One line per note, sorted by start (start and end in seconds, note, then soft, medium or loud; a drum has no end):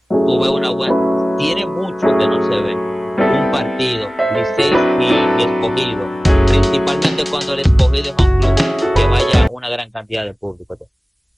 0.10 0.60 F#3 medium
0.10 0.60 A3 medium
0.10 0.61 C#4 medium
0.10 0.61 E4 medium
0.10 0.61 G#4 medium
0.87 1.60 F#3 medium
0.87 1.60 A3 medium
0.87 1.60 C#4 medium
0.87 1.61 E4 medium
0.87 1.61 B4 medium
2.02 2.75 F#3 medium
2.02 2.76 A3 medium
2.02 2.76 C#4 medium
2.02 2.76 E4 medium
2.02 2.77 G#4 medium
3.18 3.67 G3 medium
3.18 3.68 B3 medium
3.18 3.68 C4 medium
3.18 3.69 E4 medium
3.18 3.58 A4 medium
4.19 4.33 C5 soft
4.19 4.33 E5 medium
4.35 4.56 A4 medium
4.35 4.56 C5 medium
4.58 4.94 F#4 soft
4.58 4.94 A4 medium
4.71 5.04 F#3 medium
4.71 5.04 C4 medium
4.71 5.05 D4 medium
4.71 5.05 E4 medium
4.71 5.05 B4 medium
5.09 5.82 F#3 medium
5.09 5.83 C4 medium
5.09 5.83 D4 medium
5.09 5.84 E4 medium
5.09 5.84 A4 medium
6.25 6.62 F#1 medium
6.25 7.25 F#3 medium
6.25 7.25 A3 medium
6.25 7.26 C#4 medium
6.25 7.26 E4 medium
6.25 7.26 G#4 medium
6.25 kick medium
6.25 closed hi-hat medium
6.48 closed hi-hat medium
6.63 closed hi-hat medium
6.88 closed hi-hat soft
7.02 finger snap medium
7.02 snare loud
7.02 closed hi-hat medium
7.26 closed hi-hat medium
7.41 closed hi-hat medium
7.64 7.79 G#1 medium
7.64 kick medium
7.64 closed hi-hat soft
7.79 kick medium
7.79 closed hi-hat medium
8.04 closed hi-hat soft
8.19 8.55 F#1 medium
8.19 8.41 F#4 medium
8.19 kick medium
8.19 closed hi-hat medium
8.42 8.57 C#4 soft
8.42 8.56 E4 medium
8.42 closed hi-hat soft
8.57 8.79 E4 medium
8.57 8.78 G#4 medium
8.57 finger snap medium
8.57 snare medium
8.57 closed hi-hat medium
8.79 8.96 F#4 medium
8.79 8.95 A4 medium
8.79 closed hi-hat soft
8.95 9.17 F#1 medium
8.95 9.18 G#4 medium
8.95 9.17 B4 medium
8.95 closed hi-hat medium
9.20 9.35 A4 soft
9.20 9.47 C#5 soft
9.20 closed hi-hat soft
9.33 9.47 A1 medium
9.33 9.47 G3 medium
9.33 9.47 B3 medium
9.33 9.47 C4 medium
9.33 9.47 E4 medium
9.33 9.47 A4 medium
9.33 kick medium
9.33 closed hi-hat medium